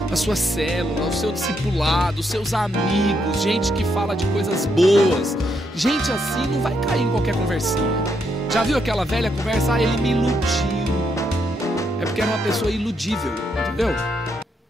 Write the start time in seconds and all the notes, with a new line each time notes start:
Already playing: G1
0.08 D3 G3 A#3 D#4, ride
0.24 A#1 F3 G#3 A#3 C#4, kick, ride
0.68 G#1, kick, hi-hat pedal, ride
0.96 F3 C#4 D#4 G4 C5, ride
1.12 D#2, kick, ride
1.40 F4 C5 C#5 G5
1.57 C2, kick, hi-hat pedal, ride
1.85 D#3 G#3 A#3 C4 D4, snare, ride
2.01 G#1, kick, ride
2.30 snare
2.45 A#1, kick, hi-hat pedal, ride
2.73 D#3 G3 G#3 A#3 C4 D4 F4 A#4 C5 G5 G#5, ride
2.89 D#2 D#3 A#3 C4 G4, kick, ride
3.19 G3 C4 D#4 A#4
3.34 G2, kick, hi-hat pedal, ride
3.63 kick
3.78 F2 F3 C4 D#4 G#4, kick, ride
4.07 F3 C4 D#4 G4
4.22 G2, kick, hi-hat pedal, ride
4.50 D3 G#3 A#3 B3 E4, muted upright bass stroke, snare, ride
4.66 G#2 E3 B3 D4 G#4
4.81 snare
4.94 D3 G#3 A#3 B3 C#4 E4 A#4 D5 G#5, snare
5.10 E2, snare, hi-hat pedal
5.40 kick, crash
5.55 D#2, kick
5.84 F4 D5 D#5 G5, snare
5.99 D2, kick, hi-hat pedal, ride
6.28 G3 A#3 D4 F4, ride
6.44 C2 F3 A#3 D4 G4, kick, ride
6.74 G3 D4 F4 A#4
6.88 A#1, kick, snare, hi-hat pedal, ride
7.17 kick, ride
7.32 G#1 D#3 G#3 A3 C4 F#4, kick, ride
7.63 F#3 C4 D#4 A4
7.76 A1 D#3 G#3 A3 C4 D#4, kick, hi-hat pedal, ride
8.05 snare, ride
8.21 F#1 F#3 C4 D#4 G#4, kick, ride
8.49 F#4 A4 C5 G#5, snare
8.64 A1, kick, hi-hat pedal, ride
8.93 ride
9.09 C#2 D#3 G#3 C4 C#4 F4, kick, ride
9.37 snare, ride
9.48 A4
9.53 C2 D#3 G#3 C4 C#4 D#4 F4 A#4, kick, hi-hat pedal, ride
9.82 D#4 C5 C#5 F5
9.96 C#2 F3 C4 D#4 G4, kick, ride
10.26 snare
10.41 D#2 G#3 C4 D#4 F4 C5 C#5 F5, kick, hi-hat pedal, ride
10.56 C#2
10.70 C2, ride
10.85 D2 F3 A3 C4 D4 E4 A4, kick, ride
11.14 A3 C4 D4 E4, snare
11.31 F2, kick, hi-hat pedal, ride
11.57 F3 G#3 B3 D4 F4 G#4, muted upright bass stroke, snare, ride
11.75 G2, snare
12.05 snare
12.19 G#2 F4 G#4 B4 G5, snare, hi-hat pedal
12.47 G3 A#3 C4 F4 A#4, snare
12.64 G2, kick, ride
13.08 D#2 F3 D4 A4 A#4, kick, hi-hat pedal, ride
13.37 F3 A#3 C4 A4, muted upright bass stroke, ride
13.52 D2, kick
13.56 A#3 F4 A4 D5
13.81 kick, ride
13.87 A#3 F4 A4 C5
13.96 A#1, hi-hat pedal
14.26 snare, ride
14.30 G3 D4 D#4 A#4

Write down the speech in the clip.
a sua célula, o seu discipulado, os seus amigos, gente que fala de coisas boas. Gente assim não vai cair em qualquer conversinha. Já viu aquela velha conversa? Ah, ele me iludiu. É porque era uma pessoa iludível, entendeu?